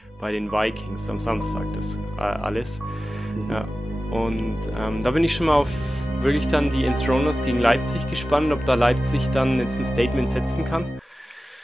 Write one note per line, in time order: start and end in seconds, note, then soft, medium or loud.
0.02 2.75 G#1 soft
0.02 2.76 G#1 soft
0.02 2.76 G#2 soft
0.02 2.76 B4 soft
0.49 2.79 C#6 soft
1.40 4.12 B4 soft
1.40 4.12 B5 soft
2.79 5.48 G#1 soft
2.79 5.49 G#1 soft
2.79 5.49 G#2 soft
2.79 5.48 B4 soft
2.79 5.49 C#6 soft
5.52 8.24 C2 soft
5.52 8.25 C2 medium
5.52 8.24 C3 soft
5.52 8.21 D#5 soft
5.52 10.55 C6 soft
5.52 8.59 F#6 soft
6.88 9.60 G5 soft
8.25 10.81 C2 soft
8.25 10.99 C2 medium
8.25 10.81 C3 soft
8.25 10.82 D#5 soft
8.59 9.60 G6 soft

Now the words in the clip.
bei den Vikings am Samstag. Das äh, alles. Mhm. Ja. Und ähm, da bin ich schon mal auf wirklich dann die Enthroners gegen Leipzig gespannt, ob da Leipzig dann jetzt ein Statement setzen kann.